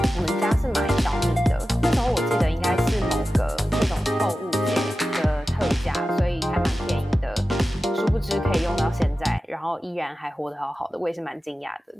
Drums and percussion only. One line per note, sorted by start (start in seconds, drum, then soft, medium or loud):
0.04 kick loud
0.04 snare loud
0.04 shaker soft
0.28 open hi-hat loud
0.28 shaker medium
0.42 shaker soft
0.51 kick loud
0.51 shaker soft
0.75 open hi-hat loud
0.75 shaker medium
0.89 snare soft
0.89 shaker soft
0.98 kick loud
0.98 snare loud
0.98 shaker soft
1.22 open hi-hat loud
1.22 shaker medium
1.36 shaker soft
1.46 kick loud
1.46 shaker soft
1.60 shaker soft
1.70 open hi-hat loud
1.70 shaker medium
1.83 snare soft
1.83 shaker soft
1.93 kick loud
1.93 snare loud
1.93 shaker soft
2.17 open hi-hat loud
2.17 shaker medium
2.31 shaker soft
2.40 kick loud
2.40 shaker soft
2.64 open hi-hat loud
2.64 shaker medium
2.78 shaker soft
2.87 kick loud
2.87 snare loud
2.87 shaker soft
3.11 open hi-hat loud
3.11 shaker medium
3.25 shaker soft
3.35 kick loud
3.35 shaker soft
3.49 shaker soft
3.58 open hi-hat loud
3.58 shaker medium
3.72 snare soft
3.72 shaker soft
3.82 kick loud
3.82 snare loud
3.82 shaker soft
3.96 shaker soft
4.06 open hi-hat loud
4.06 shaker medium
4.20 shaker soft
4.30 shaker soft
4.53 open hi-hat loud
4.53 shaker medium
4.67 snare soft
4.67 shaker soft
4.76 snare loud
4.76 shaker soft
4.91 shaker soft
5.00 clap medium
5.00 open hi-hat loud
5.00 shaker medium
5.14 clap loud
5.14 shaker soft
5.24 kick loud
5.47 open hi-hat loud
5.61 snare soft
5.71 kick loud
5.71 snare loud
5.95 open hi-hat loud
6.18 kick loud
6.42 open hi-hat loud
6.65 kick loud
6.65 snare loud
6.89 open hi-hat loud
7.13 kick loud
7.36 open hi-hat loud
7.50 snare soft
7.60 kick loud
7.60 snare loud
7.84 open hi-hat loud
8.07 kick loud
8.31 open hi-hat loud
8.54 kick loud
8.54 snare loud
8.78 open hi-hat loud
9.02 kick loud
9.25 open hi-hat loud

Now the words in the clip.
我们家是买小米的，那时候我记得应该是某个那种购物节的特价，所以还蛮便宜的。殊不知可以用到现在，然后依然还活得好好的，我也是蛮惊讶的。